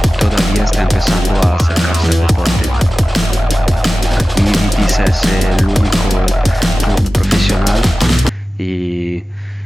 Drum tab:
HH |x-x-x-x-x-xxx-x-|x-x-x-x-x-xxx-x-|x-x-x-x-x-xxx-xx|xxxxx-x-x-xxx-x-|
SD |-o-oo-------o--o|---oo-oo----o--o|-o-oo-------o-oo|ooooo-oo----o--o|
BD |o-o-------o-----|o-o-------o--o--|o-o-------o-----|o-o-------o-----|

HH |x-x-x-x-x-xxx-x-|xxxxx-x-xxx-xxx-|
SD |-o-oo-------o--o|---oo-o-ooo-oo--|
BD |o-o-------o-----|o-o-------o-----|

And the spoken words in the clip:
todavía está empezando a acercarse al deporte. Aquí Vitis es el único club profesional y,